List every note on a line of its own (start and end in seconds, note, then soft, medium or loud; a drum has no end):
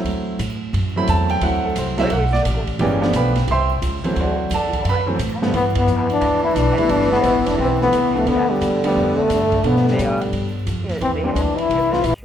0.00 0.37 F#3 medium
0.00 0.37 A3 medium
0.00 0.38 C4 medium
0.00 0.38 E4 medium
0.04 0.38 D2 medium
0.04 kick soft
0.04 ride medium
0.39 0.73 A2 medium
0.39 kick soft
0.39 hi-hat pedal medium
0.39 ride medium
0.73 1.07 F#2 medium
0.73 kick soft
0.73 ride medium
0.96 1.40 F#3 medium
0.96 1.40 A3 medium
0.96 1.40 C4 medium
0.96 1.41 E4 medium
0.96 1.08 B5 loud
1.07 1.41 E2 medium
1.07 1.30 A5 medium
1.07 kick soft
1.07 hi-hat pedal medium
1.07 ride medium
1.29 1.42 G5 medium
1.29 ride soft
1.41 1.75 D2 medium
1.41 1.94 F#3 medium
1.41 1.94 A3 medium
1.41 1.94 C4 medium
1.41 1.95 E4 medium
1.41 1.65 F#5 medium
1.41 kick soft
1.41 ride medium
1.65 1.77 A4 medium
1.76 2.10 C2 medium
1.76 1.99 C5 medium
1.76 kick soft
1.76 hi-hat pedal medium
1.76 ride medium
1.97 2.09 F#3 medium
1.97 2.09 A3 medium
1.97 2.10 C4 medium
1.97 2.10 E4 medium
1.97 2.11 E5 medium
1.97 snare medium
1.97 ride soft
2.10 2.44 B1 medium
2.10 2.33 F#5 medium
2.10 kick soft
2.10 ride medium
2.33 2.40 D5 medium
2.33 snare soft
2.45 2.78 A1 medium
2.45 kick soft
2.45 hi-hat pedal medium
2.45 ride medium
2.67 kick soft
2.67 ride soft
2.79 3.12 G1 medium
2.79 3.00 E3 medium
2.79 3.00 G#3 medium
2.79 3.00 A#3 medium
2.79 3.00 C#4 medium
2.79 3.12 G4 medium
2.79 3.12 B4 medium
2.79 3.13 D5 medium
2.79 3.12 G5 medium
2.79 kick soft
2.79 ride medium
3.01 3.31 F3 medium
3.01 3.31 A3 medium
3.01 3.32 B3 medium
3.01 3.32 D4 medium
3.01 snare medium
3.13 3.47 B1 medium
3.13 3.47 B4 medium
3.13 3.47 F5 medium
3.13 3.47 G5 medium
3.13 3.47 B5 medium
3.13 kick soft
3.13 hi-hat pedal medium
3.13 ride medium
3.35 snare soft
3.35 ride medium
3.47 3.81 C2 medium
3.47 3.71 E5 medium
3.47 3.71 C6 medium
3.47 kick soft
3.47 ride medium
3.52 3.72 C5 medium
3.52 3.72 G5 medium
3.82 4.03 C#2 medium
3.82 kick soft
3.82 hi-hat pedal medium
3.82 ride medium
4.04 4.48 E3 medium
4.04 4.48 F#3 medium
4.04 4.49 A3 medium
4.04 4.49 C4 medium
4.04 muted upright bass stroke soft
4.04 ride medium
4.16 4.49 D2 medium
4.16 kick soft
4.16 ride medium
4.20 4.50 F#4 medium
4.20 4.50 C5 medium
4.20 4.51 D5 medium
4.20 4.50 F#5 medium
4.51 4.84 E2 medium
4.51 4.85 A4 medium
4.51 4.84 A5 medium
4.51 kick soft
4.51 hi-hat pedal medium
4.51 ride medium
4.55 4.85 D5 medium
4.55 4.85 F#5 medium
4.73 kick medium
4.73 ride medium
4.85 5.18 F#2 medium
4.85 kick soft
4.85 ride medium
4.89 5.02 B4 medium
4.89 5.01 B5 medium
5.06 5.18 E3 medium
5.06 5.18 F#3 medium
5.06 5.18 A3 medium
5.06 5.18 C4 medium
5.19 5.52 A2 medium
5.19 kick soft
5.19 hi-hat pedal medium
5.19 ride medium
5.42 5.52 G2 medium
5.42 5.53 D3 medium
5.42 5.53 F3 medium
5.42 5.53 A3 medium
5.42 5.53 B3 medium
5.42 snare medium
5.53 5.86 G2 medium
5.53 8.29 E3 loud
5.53 5.65 B3 medium
5.53 kick soft
5.53 ride medium
5.75 6.09 B3 medium
5.75 kick medium
5.75 ride medium
5.86 6.20 F2 medium
5.86 hi-hat pedal medium
6.10 6.43 D4 loud
6.10 ride soft
6.21 6.55 D2 medium
6.21 kick soft
6.21 ride medium
6.45 6.59 E4 medium
6.55 6.76 B1 medium
6.55 6.78 D4 loud
6.55 kick soft
6.55 snare soft
6.55 hi-hat pedal medium
6.55 ride medium
6.77 7.22 D3 medium
6.77 7.22 G3 medium
6.77 7.22 A3 medium
6.77 7.23 B3 medium
6.77 6.92 E4 loud
6.77 muted upright bass stroke soft
6.77 kick soft
6.77 ride soft
6.89 7.23 G1 medium
6.89 7.12 D4 loud
6.89 kick soft
6.89 ride medium
7.01 snare soft
7.12 7.49 B3 medium
7.12 snare soft
7.23 7.36 A1 medium
7.23 kick soft
7.23 hi-hat pedal soft
7.23 ride medium
7.36 7.47 G1 soft
7.46 7.58 F1 medium
7.46 7.58 D4 medium
7.46 snare soft
7.46 ride medium
7.58 7.91 B1 medium
7.58 7.79 C4 medium
7.58 kick soft
7.81 7.92 D3 medium
7.81 7.92 F3 medium
7.81 7.92 A3 medium
7.81 8.14 B3 medium
7.81 7.93 B3 medium
7.81 snare soft
7.92 8.26 C2 medium
7.92 kick soft
7.92 hi-hat pedal medium
7.92 ride medium
8.15 8.26 D3 medium
8.15 8.26 F3 medium
8.15 8.26 A3 medium
8.15 8.30 A3 medium
8.15 8.27 B3 medium
8.27 8.60 D2 medium
8.27 8.79 D3 medium
8.27 10.60 D3 loud
8.27 8.79 F3 medium
8.27 8.80 A3 medium
8.27 8.80 B3 medium
8.27 8.53 B3 loud
8.27 kick soft
8.27 ride medium
8.51 8.84 G3 medium
8.61 8.82 E2 medium
8.61 kick soft
8.61 hi-hat pedal medium
8.61 ride medium
8.84 9.28 D3 medium
8.84 9.28 F3 medium
8.84 9.21 G3 medium
8.84 9.28 A3 medium
8.84 9.28 B3 medium
8.84 muted upright bass stroke soft
8.84 ride medium
8.95 9.16 F2 medium
8.95 kick soft
9.18 9.68 A3 medium
9.18 muted upright bass stroke soft
9.30 9.63 G2 medium
9.30 kick soft
9.30 hi-hat pedal medium
9.30 ride medium
9.52 kick medium
9.52 ride soft
9.63 9.97 B2 medium
9.63 10.60 D3 medium
9.63 10.60 F3 medium
9.63 10.60 A3 medium
9.63 10.61 B3 medium
9.63 9.88 B3 medium
9.63 kick soft
9.63 ride medium
9.76 snare soft
9.88 10.52 G3 medium
9.88 snare soft
9.99 10.32 A2 medium
9.99 kick soft
9.99 hi-hat pedal medium
9.99 ride medium
10.21 ride soft
10.33 10.66 G2 medium
10.33 kick soft
10.33 ride medium
10.67 11.00 F2 medium
10.67 kick soft
10.67 hi-hat pedal medium
10.67 ride medium
10.89 snare soft
10.89 ride soft
11.01 11.34 E2 medium
11.01 12.14 E3 loud
11.01 11.12 C4 medium
11.01 kick soft
11.01 ride medium
11.23 11.34 E3 medium
11.23 11.34 G3 soft
11.23 11.34 A#3 soft
11.23 11.33 C4 medium
11.23 11.34 D4 medium
11.34 11.56 D2 medium
11.34 11.37 C#4 medium
11.34 11.60 D4 medium
11.34 kick soft
11.34 hi-hat pedal soft
11.34 ride medium
11.58 11.95 E4 loud
11.58 muted upright bass stroke soft
11.58 ride soft
11.70 12.03 C2 medium
11.70 kick soft
11.70 ride medium
11.93 12.07 F4 medium
11.93 snare soft
12.04 12.14 A#1 medium
12.04 12.14 E4 loud
12.04 kick soft
12.04 hi-hat pedal medium
12.04 ride medium